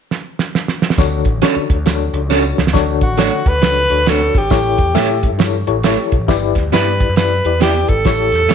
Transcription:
0.11 snare
0.39 snare
0.55 snare
0.68 snare
0.82 snare
0.90 snare
0.98 D2 D3 D4 F#4 A4 C#5, kick, snare, closed hi-hat, tambourine
1.25 A1, kick, closed hi-hat
1.42 C#4 D4 F#4 A4 C#5, snare, closed hi-hat, tambourine
1.56 muted picked electric bass stroke
1.70 D2, kick, closed hi-hat
1.86 D4 F#4 A4 C#5, snare, closed hi-hat, tambourine
2.13 C#2, closed hi-hat
2.29 C#4 D4 F#4 A4 C#5, snare, tambourine
2.58 C#2, snare
2.67 snare
2.73 D2 D3 D4 F#4 A4 C#5, kick, snare, closed hi-hat, tambourine
3.01 A1 F#4, kick, closed hi-hat
3.17 A3 D4 F#4 A4 C#5, snare, closed hi-hat, tambourine
3.46 D2 B4, kick, closed hi-hat
3.54 C#2
3.62 D4 F#4 A4 C#5, snare, closed hi-hat, tambourine
3.90 D2 D4 F#4 A4 C#5, closed hi-hat
4.06 A3 D4 F#4 A4 C#5, snare, closed hi-hat, tambourine
4.34 G#1 G4, kick, closed hi-hat
4.50 A1 A2 E4 G4 A4 C#5, kick, snare, closed hi-hat, tambourine
4.78 E2, kick, closed hi-hat
4.94 A2 A3 E4 G4 A4 C#5 E5, snare, closed hi-hat, tambourine
5.23 kick, closed hi-hat
5.32 G2
5.38 E4 G4 A4 C#5, snare, closed hi-hat, tambourine
5.67 A1 E4 G4 A4 C#5, closed hi-hat
5.83 A3 E4 G4 A4 C#5, snare, closed hi-hat, tambourine
6.12 B1, kick, closed hi-hat
6.20 A1
6.28 G1 G2 E4 G4 B4 D5, kick, snare, closed hi-hat, tambourine
6.55 D2, kick, snare, closed hi-hat
6.72 G2 B3 E4 G4 B4 D5, snare, closed hi-hat, tambourine
7.00 kick, closed hi-hat
7.09 F#2
7.16 E4 G4 B4 D5, snare, closed hi-hat, tambourine
7.45 E2 E4 G4 B4 D5, closed hi-hat
7.60 B3 E4 G4 B4 D5, snare, closed hi-hat, tambourine
7.88 G#1 A4, kick, closed hi-hat
8.05 A1 A2 E4 G4 A4 C#5, kick, snare, closed hi-hat, tambourine
8.32 E2, snare, closed hi-hat
8.49 A2 A3 E4 G4 A4 C#5, snare, closed hi-hat, tambourine

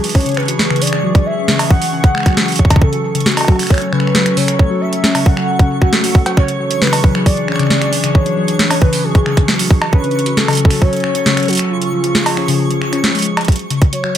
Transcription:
Already playing: E3 D4 G#4 C#6
0.04 open hi-hat
0.09 open hi-hat
0.15 C#4 C#5, kick, open hi-hat
0.20 open hi-hat
0.26 C#3, closed hi-hat
0.29 closed hi-hat
0.32 closed hi-hat
0.34 B4, finger snap, closed hi-hat
0.40 closed hi-hat
0.43 closed hi-hat
0.46 closed hi-hat
0.48 F#3, closed hi-hat
0.59 snare
0.70 C#3, finger snap
0.76 closed hi-hat
0.82 D5, open hi-hat
0.87 closed hi-hat
0.93 G#3, finger snap
1.04 F#3 C#4
1.15 kick, closed hi-hat
1.26 E5
1.37 C#4
1.48 C#3, snare
1.59 finger snap, open hi-hat, cowbell
1.70 F#3 F#5, kick
1.82 open hi-hat
1.93 C#3
2.04 kick, closed hi-hat
2.15 G#3, finger snap
2.18 finger snap
2.20 finger snap
2.23 finger snap
2.26 F#3, finger snap, kick, closed hi-hat
2.28 finger snap
2.30 finger snap
2.33 finger snap
2.34 finger snap, snare
2.48 open hi-hat
2.52 open hi-hat
2.56 C#4, kick, open hi-hat
2.65 kick
2.70 C#3, finger snap, kick, closed hi-hat, cowbell
2.76 kick
2.82 F#3 C#4 A4, kick
2.93 F#3, closed hi-hat
3.15 C#3, closed hi-hat
3.20 closed hi-hat
3.26 F#4, snare, closed hi-hat
3.32 closed hi-hat
3.37 A3, finger snap, open hi-hat, cowbell
3.41 cowbell
3.45 F#3, kick, cowbell
3.48 cowbell
3.52 cowbell
3.56 finger snap, open hi-hat, cowbell
3.63 finger snap, open hi-hat
3.67 C#5, finger snap, kick, open hi-hat
3.70 finger snap, open hi-hat
3.74 finger snap, open hi-hat
3.78 C#4, finger snap, closed hi-hat, open hi-hat
3.93 C#3 B4, finger snap
4.00 finger snap
4.07 finger snap
4.15 F#3, snare
4.26 finger snap, closed hi-hat
4.37 C#3 C#5, open hi-hat
4.48 finger snap, closed hi-hat
4.59 A3, kick
4.70 F#3
4.81 E5
4.93 closed hi-hat
5.04 C#4, snare
5.15 C#3, finger snap, open hi-hat, cowbell
5.26 F#5, kick
5.37 F#3, finger snap
5.59 C#3, kick, closed hi-hat
5.82 F#4, finger snap, kick
5.93 A3, snare
6.04 F#4, open hi-hat
6.15 kick
6.26 F#3, closed hi-hat, cowbell
6.37 C#3 E3 D4 G#4 C#5, finger snap, kick
6.48 closed hi-hat
6.59 F#3
6.71 closed hi-hat
6.82 C#3 B4, snare
6.87 finger snap
6.93 open hi-hat, cowbell
7.04 F#3, kick
7.15 F#3, finger snap
7.26 D5, kick, open hi-hat
7.37 closed hi-hat
7.48 C#4, finger snap
7.52 finger snap
7.56 finger snap
7.59 C#3, finger snap, closed hi-hat
7.63 finger snap
7.67 finger snap, snare
7.82 F#3, finger snap, closed hi-hat
7.93 open hi-hat
8.04 C#3, finger snap, closed hi-hat
8.15 C#5, kick
8.26 F#3, closed hi-hat
8.37 F#3
8.48 closed hi-hat
8.59 snare
8.71 C#4, finger snap, open hi-hat, cowbell
8.82 C#3 B4, kick
8.93 open hi-hat
9.04 F#3 G#4
9.15 kick, closed hi-hat
9.26 C#3, finger snap
9.37 finger snap, kick, closed hi-hat
9.48 F#3, snare
9.59 F#3, open hi-hat
9.71 kick
9.82 finger snap, cowbell
9.93 F#3 C#4 A4 B4, kick
10.04 C#3, closed hi-hat
10.11 closed hi-hat
10.19 closed hi-hat
10.26 F#3, closed hi-hat
10.37 A4, snare
10.48 C#3, finger snap, open hi-hat, cowbell
10.51 open hi-hat
10.53 open hi-hat
10.55 open hi-hat
10.57 open hi-hat
10.65 kick
10.71 F#3, finger snap, open hi-hat
10.82 F#3 C#5, kick
10.93 closed hi-hat
10.96 closed hi-hat
11.00 finger snap, closed hi-hat
11.15 C#4, closed hi-hat
11.26 C#3, snare
11.37 finger snap, closed hi-hat
11.40 closed hi-hat
11.43 closed hi-hat
11.46 closed hi-hat
11.48 F#3 F#4, closed hi-hat, open hi-hat
11.50 closed hi-hat, open hi-hat
11.53 closed hi-hat, open hi-hat
11.55 closed hi-hat, open hi-hat
11.57 finger snap, closed hi-hat, open hi-hat
11.70 C#3 F3 F4 G#4
11.82 closed hi-hat
11.93 F3
12.04 F3, closed hi-hat
12.15 snare
12.26 open hi-hat, cowbell
12.37 C#4, finger snap
12.48 C#3, open hi-hat
12.70 F3, closed hi-hat
12.82 F3, finger snap
12.93 C#4, finger snap, closed hi-hat
13.04 snare
13.15 G#3, open hi-hat
13.19 open hi-hat
13.22 G#3, open hi-hat
13.37 finger snap, closed hi-hat, cowbell
13.41 closed hi-hat
13.45 F#3 C#5, kick, closed hi-hat
13.48 closed hi-hat
13.52 closed hi-hat
13.56 closed hi-hat
13.59 closed hi-hat
13.70 C#3, closed hi-hat
13.82 kick, closed hi-hat
13.93 F#3 C#5, closed hi-hat
14.04 F#3, finger snap

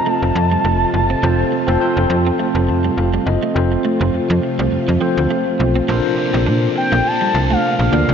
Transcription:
Already playing: C3 F3 A3 C4 F4 A4 C5 D#5
0.06 A3 A5
0.22 F1
0.35 F2, muted clean electric guitar stroke
0.52 G3
0.65 F1 A3
0.94 F#1, muted clean electric guitar stroke
1.10 C4
1.23 F1 F3 C4 F4 A4 C5
1.52 muted clean electric guitar stroke
1.67 F1 A3 C4 F4 A4 C5
1.80 C4 F4 A4 C5
1.97 F1 D4
2.10 F2 C6, muted clean electric guitar stroke
2.27 C4
2.39 A3 A5
2.55 F1
2.68 F2 A5, muted clean electric guitar stroke
2.84 G3
2.97 F1 F5
3.14 G3
3.26 F#1 D#5, muted clean electric guitar stroke
3.43 A3
3.55 F1 C3 F3 A3 C4 F4 A4 C5
3.72 muted clean electric guitar stroke
3.85 A3
4.01 F1 F3
4.14 F2
4.30 F2 F3
4.43 muted clean electric guitar stroke
4.59 C2 G3
4.72 F2, muted clean electric guitar stroke
4.88 F2 F3
5.01 F3 C4 F4 A4 C5
5.17 D2
5.30 A3
5.59 B1, muted clean electric guitar stroke
5.75 C4
5.88 A#1 A#2 C3 F3 A#3 C4 D4 F4 A4 A#4 C5
6.17 F3 A#3, muted clean electric guitar stroke
6.33 A#1 C4
6.46 A#2 D4
6.76 G5, muted clean electric guitar stroke
6.92 A#1 A#3
7.04 A#2 F3 A5
7.09 A#3
7.21 G3
7.34 C2, muted clean electric guitar stroke
7.50 A3 F5
7.79 A#1
7.92 D2 A#3 D4 F4 A4 A#4 D5 F5
8.09 C#2

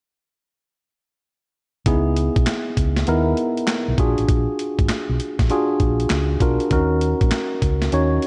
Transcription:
1.86 C#2 B3 D#4 E4 G#4, kick, closed hi-hat
2.17 closed hi-hat
2.36 B1, kick, closed hi-hat
2.47 snare, clap, closed hi-hat
2.77 C#2, kick, closed hi-hat
2.97 snare, closed hi-hat
3.07 D#2 B3 D#4 E4 A#4, closed hi-hat
3.37 closed hi-hat
3.57 closed hi-hat
3.67 snare, clap, closed hi-hat
3.88 B1
3.98 A#1 D4 F4 F#4 G#4, kick, closed hi-hat
4.18 A1, closed hi-hat
4.28 A#1, kick, closed hi-hat
4.59 closed hi-hat
4.79 G#1, kick, closed hi-hat
4.89 muted fingered electric bass stroke, snare, clap, closed hi-hat
5.09 B1
5.20 closed hi-hat
5.39 A#1, kick, snare, closed hi-hat
5.50 D4 F4 F#4 G#4, closed hi-hat
5.80 A#1, kick, closed hi-hat
6.00 closed hi-hat
6.10 C#2, snare, clap, closed hi-hat
6.40 B1 D4 F4 F#4 A#4, kick, closed hi-hat
6.60 closed hi-hat
6.71 D#2 C#4 D#4 F#4 A#4, kick, closed hi-hat
7.01 closed hi-hat
7.21 A#1, kick, closed hi-hat
7.31 snare, clap, closed hi-hat
7.62 C#2, kick, closed hi-hat
7.82 snare, closed hi-hat
7.92 D#2 C#4 D#4 F#4 C#5, closed hi-hat
8.22 closed hi-hat

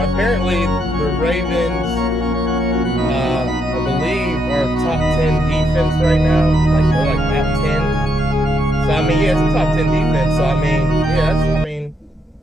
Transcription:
Already playing: F#1 F#2
0.01 C#5
0.14 C#4 A#4
0.27 C#5
0.40 C#4 F#5
0.53 C#5
0.66 C#4 A#4
0.80 A#1 A#2 F#5
0.93 C#4 C#5
1.06 F#4
1.19 A#3 C#4
1.32 C#5
1.44 C#4 F#5
1.57 C#5
1.70 C#4 F#4
1.83 A#1 A#2 F#5
1.96 A#3 C#5
2.09 F#4
2.21 A#3 C#4
2.34 C#5
2.47 C#4 F#5
2.60 C#5
2.71 C#4 F#4
2.85 B1 B2 F#5
2.98 D#4 B5
3.11 D#5
3.23 D#4 F#4
3.34 D#5
3.47 D#4 B5
3.61 D#5
3.73 D#4 F#4
3.85 F#3 F#5
3.99 D#4 B5
4.12 D#5
4.24 D#4 F#4
4.36 D#5
4.49 D#4 B5
4.62 D#5
4.76 D#4 F#4
4.88 D#1 D#2 F#5
5.00 D#4 B5
5.12 D#5
5.25 D#4 F#4
5.39 D#5
5.51 D#4 B5
5.64 D#5
5.77 D#4 F#4
5.89 D#1 D#2 F#5
6.03 D#3 B5
6.16 D#5
6.28 D#4 F#4
6.41 D#5
6.54 D#4 B5
6.66 D#5
6.79 D#4 F#4
6.92 C#1 C#2 G#5
7.04 C#6
7.17 F5
7.29 G#4
7.43 F5
7.55 C#6
7.67 F5
7.80 G#4
7.92 G#2 G#5
8.06 C#6
8.18 F5
8.31 G#4
8.45 F5
8.58 C#6
8.72 F5
8.83 G#4
8.96 D#1 D#2 F#5
9.09 D#4 A#5
9.21 D#5
9.34 D#4 F#4
9.47 D#5
9.59 D#4 A#5
9.73 D#5
9.87 D#4 F#4
9.99 A#2 F#5
10.13 D#4 A#5
10.25 D#5
10.37 D#4 F#4
10.51 D#5
10.63 D#4 A#5
10.77 D#5
10.90 D#4 F#4
11.03 D#1 D#2 G5
11.15 D#4 C#6
11.30 D#5
11.41 D#4 G4
11.56 D#5

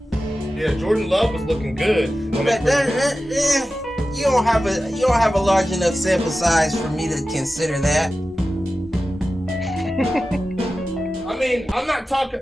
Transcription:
0.12 D2 A4, kick, crash
0.40 F#4, closed hi-hat
0.67 D2 E4, kick, snare, closed hi-hat
0.95 A4, closed hi-hat
1.22 D2 D4 B4, kick, closed hi-hat
1.35 A4
1.49 D2 C#4 G#4, kick, snare, closed hi-hat
1.78 D4 F#4, closed hi-hat
1.91 E4
2.05 D4 E4, closed hi-hat
2.33 E4, snare, closed hi-hat
2.47 F#4
2.59 D3 D4, kick, closed hi-hat
2.87 C#4, snare, closed hi-hat
3.15 E4, closed hi-hat
3.42 C#5, closed hi-hat
3.56 B4
3.70 D4 C#5, closed hi-hat
3.84 B4
3.98 D3 A4, kick, closed hi-hat
4.25 D2 F#4 A4, closed hi-hat
4.38 G#4
4.52 D2 E4 F#4, kick, closed hi-hat
4.66 E4
4.81 closed hi-hat
4.93 D4
5.06 D2 D4 E4, kick, closed hi-hat
5.20 F#4
5.35 D2 C#4, kick, closed hi-hat
5.47 E4
5.61 D4, closed hi-hat
5.89 C#4 E4, closed hi-hat
6.04 D4
6.16 E4, snare, closed hi-hat
6.30 F#4
6.44 D2 D4 E4, kick, closed hi-hat
6.58 F#4
6.72 C#4, snare, closed hi-hat
6.99 E4 G#4, closed hi-hat
7.27 A4, closed hi-hat
7.41 B4
7.56 D4, snare, closed hi-hat
7.70 C#5
7.83 F#2 A4, kick, closed hi-hat
8.10 F#4, closed hi-hat
8.38 F#2 E4, kick, snare, closed hi-hat
8.66 closed hi-hat
8.93 F#2 D4, kick, snare, closed hi-hat
9.21 F#2 C#4, kick, closed hi-hat
9.48 D4 E5, closed hi-hat
9.67 F#5
9.75 E4, closed hi-hat
9.85 E5
10.03 F#5, snare, closed hi-hat
10.21 D5
10.31 F#3 D4, kick, closed hi-hat
10.40 C#5
10.58 C#4 B4, snare, closed hi-hat
10.78 C#5
10.86 E4, closed hi-hat
10.96 E5
11.14 snare, closed hi-hat
11.41 D4, closed hi-hat
11.69 D2 A4, kick

